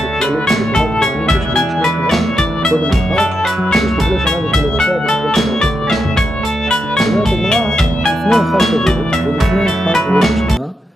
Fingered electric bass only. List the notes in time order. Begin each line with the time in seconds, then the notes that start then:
Already playing: D2
0.33 D3
0.47 A1
1.14 D2
1.30 E2
1.42 D2
1.55 E3
2.10 E2
2.38 E3
2.64 F2
2.92 F#2
3.17 F#2
3.58 F#3
3.70 C#2
4.40 A1
4.54 D2
4.67 C#2
4.80 D3
5.34 D2
5.63 D3
5.89 C#2
6.17 D2
6.43 D2
6.83 D3
6.97 A1
7.64 D2
7.79 E2
7.91 D2
8.05 E3
8.60 E2
8.86 E3
9.13 F2
9.40 F#2
9.68 F#2
10.09 F#3
10.23 C#2